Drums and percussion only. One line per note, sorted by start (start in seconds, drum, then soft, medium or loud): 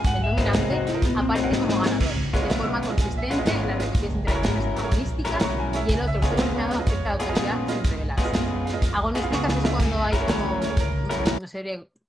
0.04 kick loud
0.04 snare soft
0.04 closed hi-hat medium
0.38 kick medium
0.38 snare soft
0.38 closed hi-hat medium
0.53 snare loud
0.53 closed hi-hat medium
0.87 snare soft
0.87 closed hi-hat medium
1.02 kick loud
1.02 snare soft
1.02 closed hi-hat medium
1.35 snare soft
1.35 closed hi-hat medium
1.53 snare medium
1.69 snare medium
1.86 snare loud
2.01 kick loud
2.01 snare soft
2.01 crash medium
2.34 kick medium
2.34 snare soft
2.34 closed hi-hat medium
2.50 snare loud
2.50 closed hi-hat medium
2.83 snare soft
2.83 closed hi-hat medium
2.98 kick loud
2.98 snare soft
2.98 closed hi-hat medium
3.31 snare soft
3.31 closed hi-hat medium
3.46 snare loud
3.46 closed hi-hat medium
3.80 snare soft
3.80 closed hi-hat medium
3.95 kick loud
3.95 snare soft
3.95 closed hi-hat medium
4.28 kick medium
4.28 snare soft
4.28 closed hi-hat medium
4.43 snare loud
4.43 closed hi-hat medium
4.76 snare soft
4.76 closed hi-hat medium
4.92 kick loud
4.92 snare soft
4.92 closed hi-hat medium
5.25 snare soft
5.25 closed hi-hat medium
5.40 snare loud
5.40 closed hi-hat medium
5.73 snare soft
5.73 closed hi-hat medium
5.89 kick loud
5.89 snare soft
5.89 closed hi-hat medium
6.22 kick medium
6.22 snare soft
6.22 closed hi-hat medium
6.37 snare loud
6.37 closed hi-hat medium
6.71 snare soft
6.71 closed hi-hat medium
6.87 kick loud
6.87 snare soft
6.87 closed hi-hat medium
7.20 snare soft
7.20 closed hi-hat medium
7.35 snare loud
7.35 closed hi-hat medium
7.68 snare soft
7.68 closed hi-hat medium
7.84 kick loud
7.84 snare soft
7.84 closed hi-hat medium
8.18 kick medium
8.18 snare soft
8.18 closed hi-hat medium
8.34 snare loud
8.34 closed hi-hat medium
8.67 snare soft
8.67 closed hi-hat medium
8.82 kick loud
8.82 snare soft
8.82 closed hi-hat medium
9.15 snare soft
9.15 closed hi-hat medium
9.32 snare medium
9.49 snare medium
9.65 snare loud
9.80 kick loud
9.80 snare soft
9.80 closed hi-hat medium
9.80 crash medium
10.13 kick medium
10.13 snare soft
10.13 closed hi-hat medium
10.28 snare loud
10.28 closed hi-hat medium
10.62 snare soft
10.62 closed hi-hat medium
10.77 kick loud
10.77 snare soft
10.77 closed hi-hat medium
11.11 snare soft
11.11 closed hi-hat medium
11.26 snare loud
11.26 closed hi-hat medium